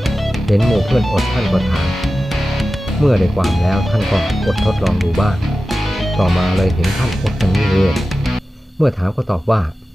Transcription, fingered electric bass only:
0.06 0.42 C#1 loud
0.63 0.81 C#1 loud
0.91 1.09 A#1 medium
1.19 1.37 B1 medium
1.46 1.74 E1 medium
1.74 1.93 F#1 medium
2.03 2.21 C2 medium
2.32 2.68 C#1 loud
2.87 3.06 C#1 loud
3.15 3.34 C#1 loud
3.45 3.63 C#1 loud
3.73 3.91 C#1 medium
4.00 4.19 C#1 medium
4.29 4.48 C#1 medium
4.58 4.94 C#1 loud
5.14 5.32 C#1 loud
5.42 5.61 C#1 loud
5.72 5.90 G#1 medium
5.98 6.17 G#1 medium
6.26 6.45 F#1 loud
6.56 6.74 D1 medium
6.85 7.11 C#1 loud
7.13 7.26 C#1 medium
7.27 7.40 C#1 medium
7.41 7.54 C#1 loud
7.55 7.95 C#2 medium
7.97 8.11 C#1 medium
8.12 8.25 C#1 medium
8.25 8.39 B1 medium

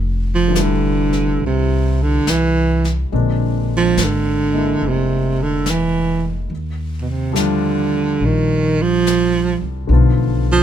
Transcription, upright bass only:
0.00 1.35 F1 medium
1.39 2.21 C2 medium
2.27 3.07 C2 medium
3.13 3.93 A#1 medium
3.96 4.77 G#1 medium
4.81 6.46 F1 medium
6.50 8.16 D#2 medium
8.20 9.58 A#1 medium
9.62 9.88 C2 medium
9.89 10.62 B1 medium

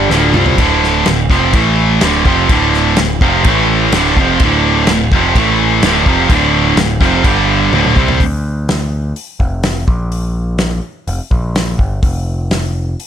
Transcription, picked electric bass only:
0.10 0.32 D1 medium
0.33 0.56 C2 loud
0.57 1.03 D1 medium
1.06 1.29 D1 medium
1.30 1.52 F1 medium
1.53 1.98 A1 medium
2.01 2.24 D1 medium
2.24 2.47 F1 medium
2.49 2.94 D1 medium
2.98 3.20 D1 medium
3.21 3.43 F1 medium
3.45 3.89 A1 medium
3.92 4.15 D1 loud
4.16 4.38 F1 loud
4.40 4.84 D1 medium
4.88 5.10 D1 medium
5.12 5.34 F1 medium
5.35 5.80 A1 medium
5.82 6.05 D1 loud
6.06 6.29 F1 medium
6.29 6.74 D1 medium
6.76 6.99 D1 medium
7.00 7.23 F1 medium
7.24 7.69 G1 medium
7.72 7.95 D1 medium
7.96 8.19 C2 loud
8.20 9.12 D2 medium
9.40 9.85 F1 medium
9.88 10.80 A#1 medium
11.08 11.19 F1 medium
11.31 11.76 A#1 medium
11.78 12.01 G1 medium
12.03 12.94 F1 medium

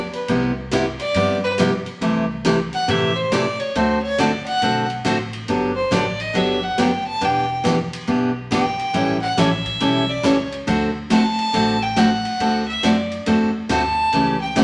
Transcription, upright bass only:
0.00 0.11 D2 medium
0.28 0.98 C2 medium
1.15 1.84 G2 medium
2.01 2.71 C2 medium
2.88 3.58 A2 medium
3.76 4.45 D2 medium
4.62 4.98 B1 medium
5.05 5.42 A1 medium
5.49 5.83 G1 medium
5.91 6.28 A1 medium
6.34 6.71 G1 medium
6.78 7.15 F#1 medium
7.21 7.91 E1 medium
8.08 8.77 B1 medium
8.94 9.29 A1 medium
9.38 9.75 A1 medium
9.81 10.18 B1 medium
10.24 10.61 C#2 medium
10.67 11.36 D2 medium
11.54 12.23 A1 medium
12.40 12.74 D2 medium
12.83 13.20 F#2 medium
13.27 13.63 E2 medium
13.69 14.06 D2 medium
14.13 14.64 C#2 medium

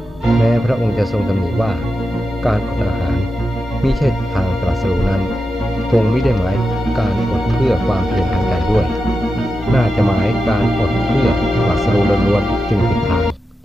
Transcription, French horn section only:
0.24 3.36 F3 soft
0.24 3.36 C#4 soft
3.40 6.50 F3 soft
3.40 6.50 C#4 soft
6.55 9.51 F#3 soft
6.55 12.76 D#4 medium
9.68 12.76 F3 medium
12.79 13.30 F3 medium
12.79 13.30 C#4 medium

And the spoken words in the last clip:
แม้พระองค์จะทรงตำหนิว่าการอดอาหารมิใช่ทางตรัสรู้นั้นคงไม่ได้หมายการอดเพื่อความเพียรทางใจด้วยน่าจะหมายการอดเพื่อตรัสรู้ล้วนๆจึงผิดทาง